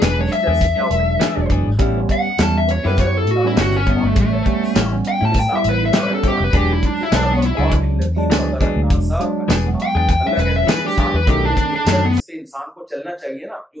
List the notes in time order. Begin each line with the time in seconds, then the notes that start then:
0.01 E1 E3 B3 D4 G#4 B4, snare, closed hi-hat, tambourine
0.17 F#3 G#3 D4 C#5
0.32 E5, closed hi-hat
0.47 E2 B3 D4 G#4
0.61 kick, closed hi-hat
0.76 F#3 G#3 D4
0.91 E1, closed hi-hat
1.20 E3 B3 D4 G#4, snare, closed hi-hat, tambourine
1.36 E1 F#3 G#3 D4
1.49 F#1 E3 B3 D4 G#4, kick, closed hi-hat
1.67 G#1
1.78 A1 A2 G3 B3 C#4 E4, kick, closed hi-hat
2.09 F#5, kick, closed hi-hat
2.38 E2 A2 G3 B3 C#4 E4 A5, snare, closed hi-hat, tambourine
2.57 E5
2.69 C#5, closed hi-hat
2.84 F#2 G3 B3 C#4 E4 G4 B4
2.98 C#5, kick, closed hi-hat
3.17 A4
3.27 A2 F#4, closed hi-hat
3.44 G3 B3 C#4 E4
3.56 G1 A2 G3 C#4 E4, snare, closed hi-hat, tambourine
3.61 F#4
3.76 C#4
3.86 A2 G3 B3 C#4 E4, kick, closed hi-hat
4.03 G1 A3
4.16 A1, kick, closed hi-hat
4.20 A3
4.46 G3 B3 C#4, kick, closed hi-hat
4.75 A1 A2 G3 C#4 E4, snare, closed hi-hat, tambourine
4.92 G3 B3 C#4
5.05 G5, closed hi-hat
5.21 A2 G3 C#4 E4
5.25 A5
5.34 kick, closed hi-hat
5.40 G5
5.52 G3 B3 E4 E5
5.64 A1, closed hi-hat
5.69 B4
5.86 E5
5.93 A2 G3 C#4 E4, snare, closed hi-hat, tambourine
5.98 B4
6.10 G3 B3 C#4
6.15 A4
6.22 A2 G3 C#4 E4, kick, closed hi-hat
6.28 G4
6.40 F1 B4
6.52 E1 E3 F#3 G#3 B3 D4 G#4, kick, closed hi-hat
6.57 G4
6.72 E4
6.83 D4, kick, closed hi-hat
7.03 E4
7.12 B1 E3 F#3 G#3 B3 D4 G#4, snare, closed hi-hat, tambourine
7.16 D4
7.33 B3
7.42 E4, closed hi-hat
7.57 C#2 F#3 G#3 B3 D4 G#4
7.72 kick, closed hi-hat
8.01 E2, closed hi-hat
8.16 F#3 G#3 D4
8.30 D2 E3 B3 D4 G#4, snare, closed hi-hat, tambourine
8.60 E3 F#3 G#3 B3 D4 G#4, kick, closed hi-hat
8.76 D2
8.90 E1, kick, closed hi-hat
9.19 F#3 G#3 D4, closed hi-hat
9.48 E1 E3 B3 D4 G#4, snare, closed hi-hat, tambourine
9.66 F#3 G#3 B3
9.80 G5, closed hi-hat
9.95 E2 B3 D4 G#4 G5
10.09 G5, kick, closed hi-hat
10.26 F#3 G#3 C#4 E5
10.37 E1 B4, closed hi-hat
10.56 E5
10.67 E3 B3 D4 G#4 B4, snare, closed hi-hat, tambourine
10.84 F#3 G#3 D4 G4
10.97 E3 B3 D4 G4 G#4, kick, closed hi-hat
11.14 E2 B4
11.26 B1 B2 D#3 F#3 A3 C#4 D#4 G4, kick, closed hi-hat
11.45 D4
11.57 D4, kick, closed hi-hat
11.76 D4
11.86 F#2 B2 D#3 F#3 A3 C#4 D4 D#4, snare, closed hi-hat, tambourine
12.05 B3
12.17 closed hi-hat